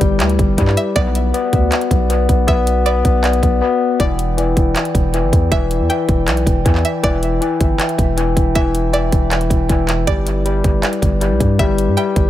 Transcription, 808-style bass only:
0.01 0.22 G1 loud
0.20 0.38 D2 loud
0.39 0.57 G1 loud
0.58 0.76 G2 loud
0.96 1.32 B1 loud
1.53 1.71 D2 loud
1.91 2.27 B1 loud
2.29 2.47 B1 loud
2.48 3.03 B1 loud
3.05 3.41 B1 loud
3.43 3.61 B1 loud
4.00 4.54 E1 loud
4.57 4.75 E1 loud
4.95 5.25 E1 loud
5.23 5.32 G1 loud
5.33 5.51 E2 loud
5.52 5.82 E1 loud
5.80 5.89 E2 loud
6.09 6.29 E1 loud
6.28 6.46 B1 loud
6.47 6.65 E1 loud
6.66 6.84 E2 loud
7.04 7.40 E1 loud
7.61 7.79 G1 loud
7.98 8.35 E1 loud
8.37 8.55 E1 loud
8.55 9.10 E1 loud
9.12 9.49 E1 loud
9.50 9.69 E1 loud
9.69 10.06 E1 loud
10.07 10.62 G1 loud
10.64 10.83 G1 loud
11.02 11.32 G1 loud
11.31 11.40 B1 loud
11.40 11.59 G2 loud
11.59 11.89 G1 loud
11.88 11.97 G2 loud
12.16 12.30 G1 loud

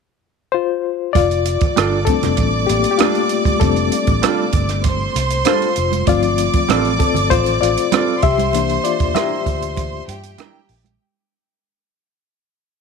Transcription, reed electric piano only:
0.52 1.12 F4 medium
0.52 1.11 C5 medium
1.13 2.04 F4 medium
1.13 2.09 D5 loud
2.05 2.96 G3 soft
2.05 2.96 A3 soft
2.05 2.66 C4 medium
2.05 2.96 D4 soft
2.05 2.64 A4 medium
2.67 2.92 A#3 medium
2.67 2.90 G4 medium
2.91 2.99 G4 medium
2.98 3.58 A3 medium
2.98 3.62 F4 medium
3.60 3.89 G3 medium
3.60 3.89 A3 soft
3.60 4.20 C4 medium
3.60 4.03 D4 medium
3.60 4.18 A4 medium
5.46 6.04 F4 medium
5.46 6.09 C5 medium
6.07 6.96 F3 medium
6.07 6.96 A3 soft
6.07 6.96 C4 medium
6.07 6.97 F4 medium
6.07 7.03 D5 medium
6.99 7.14 C4 medium
6.99 7.13 A4 medium
7.30 7.60 F4 medium
7.30 7.62 C5 loud
7.61 8.19 F4 medium
7.61 8.25 D5 medium
8.23 8.81 G4 medium
8.23 8.86 E5 medium
8.53 8.95 E3 medium
8.53 8.95 A#3 soft
8.53 8.95 D4 medium
8.84 9.14 F4 medium
8.84 9.16 D5 medium
9.15 10.66 G4 medium
9.15 10.65 E5 medium

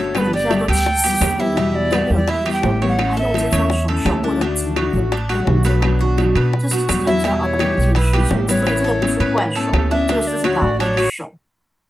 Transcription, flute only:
0.00 0.18 C#5 medium
0.16 0.33 B4 medium
0.35 0.67 D5 medium
0.69 1.42 G5 loud
1.40 1.77 E5 medium
1.76 2.11 D5 loud
2.17 2.31 D5 medium
2.30 2.53 E5 medium
2.53 2.86 G5 medium
2.89 3.16 F#5 medium
3.19 3.85 E5 medium
7.07 7.40 E5 loud
7.42 7.92 C#5 loud
7.97 8.29 B4 medium
8.50 9.70 C#5 medium
9.91 10.29 E5 medium
10.27 10.47 D5 medium
10.45 10.64 C#5 medium
10.62 10.79 D5 medium
10.80 11.10 C#5 medium

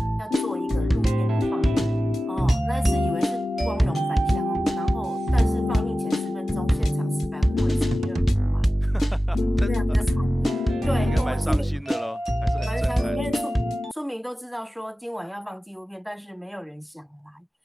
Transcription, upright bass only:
0.00 0.16 A1 loud
0.70 0.90 A1 medium
0.92 1.37 A2 loud
1.42 muted upright bass stroke soft
1.65 1.76 A1 medium
1.78 2.11 A1 medium
2.37 2.49 C2 medium
2.50 3.05 D2 loud
3.60 3.83 D2 medium
3.81 4.26 D3 loud
4.30 muted upright bass stroke soft
4.55 4.66 E2 medium
4.68 muted upright bass stroke soft
4.89 5.01 D2 medium
5.28 5.38 C2 medium
5.40 5.94 D2 loud
6.49 6.69 D2 medium
6.70 7.15 D3 loud
7.22 muted upright bass stroke soft
7.44 7.55 D2 medium
7.58 7.90 G1 medium
8.18 8.28 F1 medium
8.29 10.05 G1 medium
10.09 10.41 F1 medium
10.68 10.79 G1 medium
10.83 11.15 F1 medium
11.18 11.72 G1 medium
12.28 12.98 A#1 medium
12.98 13.30 A1 medium
13.36 muted upright bass stroke soft
13.57 13.68 A#1 medium

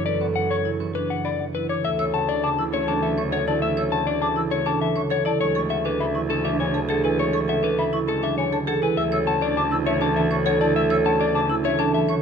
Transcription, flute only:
0.21 0.27 F#5 medium
0.50 0.56 C#6 medium
1.25 1.31 B5 medium
1.40 1.46 F#5 medium
1.69 1.75 D6 medium
1.84 1.90 E6 medium
1.99 2.05 E6 medium
2.13 2.19 F#5 medium
2.43 2.49 D6 medium
2.58 2.64 E6 medium
3.03 3.09 A5 medium
3.17 3.23 C#6 medium
3.32 3.38 F#5 medium
3.47 3.53 A5 medium
3.62 3.68 E6 medium
3.77 3.83 E6 medium
3.92 3.98 F#5 medium
4.22 4.28 D6 medium
4.37 4.43 E6 medium
4.81 4.87 A5 medium
4.96 5.02 C#6 medium
5.11 5.17 F#5 medium
5.26 5.32 A5 medium
5.41 5.47 C#6 medium
5.55 5.61 C#6 medium
5.70 5.76 F#5 medium
6.00 6.06 B5 medium
6.15 6.21 C#6 medium
6.60 6.66 G#5 medium
6.74 6.80 A5 medium
6.89 6.95 F#5 medium
7.04 7.10 G#5 medium
7.19 7.25 C#6 medium
7.34 7.40 C#6 medium
7.49 7.55 F#5 medium
7.78 7.84 B5 medium
7.93 7.99 C#6 medium
8.38 8.44 G#5 medium
8.53 8.59 A5 medium
8.67 8.73 F#5 medium
8.82 8.88 G#5 medium
8.97 9.03 E6 medium
9.12 9.18 E6 medium
9.27 9.33 F#5 medium
9.57 9.63 D6 medium
9.71 9.77 E6 medium
9.86 9.92 E5 medium
10.16 10.22 A5 medium
10.31 10.37 C#6 medium
10.45 10.51 F#5 loud
10.60 10.66 A5 medium
10.75 10.81 E6 medium
10.90 10.96 E6 loud
11.05 11.11 F#5 medium
11.35 11.41 D6 medium
11.49 11.55 E6 medium
11.64 11.70 E5 medium
11.94 12.00 A5 medium
12.09 12.15 C#6 medium

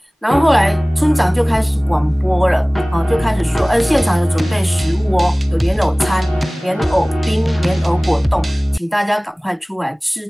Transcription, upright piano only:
0.30 2.70 D#3 medium
0.30 2.71 D#4 medium
0.30 2.72 F4 medium
0.35 2.73 F#4 medium
2.75 3.52 D#3 medium
2.75 3.53 D#4 medium
2.75 3.53 F4 medium
2.75 3.54 F#4 loud
3.55 5.95 D#3 medium
3.55 5.96 D#4 medium
3.55 5.96 F4 medium
3.60 5.97 F#4 loud
6.00 6.77 D#3 medium
6.00 6.77 D#4 medium
6.00 6.78 F4 medium
6.00 6.78 F#4 loud
6.79 8.78 D#3 medium
6.79 8.78 D#4 medium
6.79 8.78 F4 medium
6.84 8.78 F#4 loud

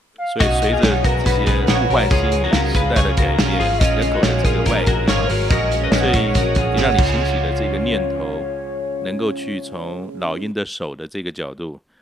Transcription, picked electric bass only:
0.41 0.76 B1 medium
0.83 1.01 B1 loud
1.05 1.22 B1 medium
1.26 1.43 B1 loud
1.47 1.65 B1 loud
1.69 1.86 A#1 medium
1.90 2.07 B1 medium
2.11 2.46 C#2 medium
2.54 2.71 C#2 loud
2.75 2.92 C#2 medium
2.96 3.14 C#2 medium
3.18 3.35 C#2 loud
3.39 3.56 B1 medium
3.60 3.81 G#1 medium
3.81 4.16 A#1 loud
4.23 4.41 A#1 loud
4.44 4.62 A#1 medium
4.66 4.83 A#1 loud
4.87 5.05 A#1 loud
5.08 5.26 G#1 loud
5.30 5.47 G#1 medium
5.51 5.85 A#1 medium
5.92 6.10 A#1 loud
6.14 6.32 A#1 medium
6.35 6.53 A#1 medium
6.57 6.74 A#1 loud
6.77 6.95 G#1 medium
6.99 10.52 C#2 loud

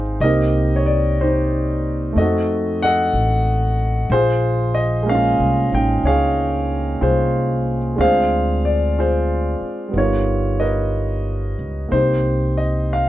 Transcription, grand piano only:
0.00 0.21 G#3 soft
0.00 0.21 C4 soft
0.00 0.19 D#4 medium
0.00 0.23 F4 soft
0.00 0.23 G#4 medium
0.00 0.23 C5 medium
0.00 0.23 F5 medium
0.21 2.17 A#3 soft
0.21 2.14 C4 soft
0.21 1.21 D#4 soft
0.21 1.21 G4 soft
0.21 2.13 A#4 soft
0.21 0.73 D#5 medium
0.76 0.85 C#5 medium
0.86 1.20 D5 medium
1.21 2.14 D#4 soft
1.21 2.14 G4 soft
1.21 2.13 C5 medium
2.13 4.08 A3 soft
2.13 4.10 C4 soft
2.18 4.12 D#4 soft
2.18 4.08 F#4 soft
2.18 2.83 A4 soft
2.18 2.76 D#5 medium
2.83 4.08 A4 medium
2.83 4.08 D#5 medium
2.83 3.74 F#5 medium
4.12 5.13 F4 medium
4.12 6.01 G#4 medium
4.12 4.71 C5 medium
4.75 5.09 D#5 medium
5.03 7.94 G#3 soft
5.03 7.97 A#3 soft
5.09 5.70 C#4 soft
5.09 5.74 F5 medium
5.15 5.73 F4 medium
5.71 7.97 C#4 soft
5.71 7.98 D#4 soft
5.71 7.00 F4 soft
5.71 6.07 G5 medium
6.05 7.00 G#4 medium
6.05 7.94 C#5 medium
6.05 7.05 F5 medium
7.01 7.94 F4 medium
7.01 7.94 G#4 soft
7.01 7.78 C5 medium
7.96 9.93 G#3 soft
7.96 9.94 C4 soft
7.96 9.93 D4 soft
7.96 8.97 F4 soft
8.01 8.98 G#4 medium
8.01 8.99 C5 medium
8.01 8.65 F5 medium
8.65 8.98 D5 medium
8.99 9.91 F4 soft
8.99 9.92 G#4 soft
8.99 9.99 C5 medium
9.88 11.90 G3 soft
9.88 11.91 B3 soft
9.96 11.91 D#4 soft
9.96 11.90 F4 soft
9.96 10.60 A#4 soft
9.96 10.63 C#5 medium
10.60 11.90 A#4 soft
10.60 11.89 B4 soft
10.60 11.55 D#5 medium
11.89 13.08 A#3 soft
11.89 13.08 C4 soft
11.89 12.59 C5 medium
11.93 13.08 D#4 soft
11.93 13.08 G4 soft
12.57 12.89 D#5 medium
12.93 13.08 F5 medium

